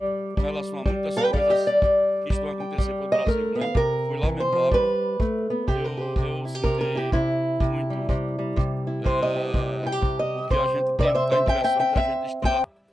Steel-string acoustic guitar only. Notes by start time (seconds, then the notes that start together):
Already playing: G3 D5
0.37 G3
0.86 G3
1.17 B4 G5
1.33 G3 D5 F5
1.50 G4 D#5
1.67 D5
1.83 G3
2.30 G3
2.60 G5
2.78 G3
3.12 D#5
3.26 A3 A#4
3.55 B3
3.61 F5
3.75 C3 A#4
4.24 E3
4.40 C5
4.52 F3
4.71 G3 B4
5.20 A3
5.50 B3
5.67 C3 G4
5.84 A#4
5.97 G4 C5
6.17 C3
6.45 E4
6.55 G4
6.64 C3 A#4
6.81 A#4
6.95 E4 G4
7.13 C3 E4
7.61 C3
7.90 G3
8.09 C3 G3
8.39 G3
8.56 C3
8.87 E4
9.04 C3 C5
9.22 D#5
9.36 G4
9.54 C3
9.83 E4 G5
9.92 G4
10.01 C3
10.19 D#5
10.50 C3 C5
10.99 C3 C5 E5
11.15 C5 E5
11.32 C5 E5
11.46 C4 E5 G5
11.64 E5 G5
11.79 E5 G5
11.96 C4 E5
12.42 C4 G5